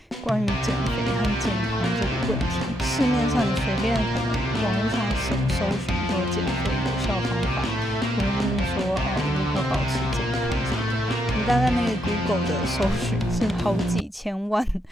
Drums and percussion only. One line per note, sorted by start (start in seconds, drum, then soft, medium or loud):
0.11 snare medium
0.29 mid tom medium
0.48 kick loud
0.48 crash medium
0.69 snare loud
0.87 kick loud
0.87 crash medium
1.07 snare loud
1.24 kick loud
1.24 crash medium
1.45 snare loud
1.64 crash medium
1.84 snare loud
2.02 kick loud
2.02 crash medium
2.23 snare loud
2.41 kick medium
2.41 crash medium
2.61 snare loud
2.80 kick loud
2.80 crash medium
3.01 snare loud
3.19 crash medium
3.39 snare loud
3.57 kick loud
3.57 crash medium
3.78 snare loud
3.96 kick medium
3.96 crash medium
4.17 snare loud
4.34 kick loud
4.34 crash medium
4.55 snare loud
4.73 crash medium
4.94 snare loud
5.11 kick loud
5.11 crash medium
5.32 snare loud
5.50 kick loud
5.50 crash medium
5.71 snare loud
5.89 kick loud
5.89 crash medium
6.09 snare loud
6.27 crash medium
6.48 snare loud
6.66 kick loud
6.66 crash medium
6.86 snare loud
7.04 kick loud
7.04 crash medium
7.25 snare loud
7.43 kick loud
7.43 crash medium
7.64 snare loud
7.82 crash medium
8.02 snare loud
8.20 kick loud
8.20 crash medium
8.40 snare loud
8.59 kick medium
8.59 crash medium
8.79 snare loud
8.97 kick loud
8.97 crash medium
9.17 snare loud
9.36 crash medium
9.56 snare loud
9.74 kick loud
9.74 crash medium
9.95 snare loud
10.13 kick loud
10.13 crash soft
10.34 snare loud
10.52 kick loud
10.52 crash medium
10.72 snare loud
10.90 crash medium
11.11 snare loud
11.29 kick loud
11.29 crash medium
11.50 snare loud
11.67 kick medium
11.67 crash medium
11.87 snare loud
12.07 snare medium
12.26 snare medium
12.44 snare medium
12.64 snare medium
12.82 kick loud
12.82 open hi-hat medium
13.02 snare loud
13.21 kick medium
13.21 open hi-hat soft
13.41 snare loud
13.50 kick medium
13.58 kick medium
13.58 open hi-hat medium
13.79 snare loud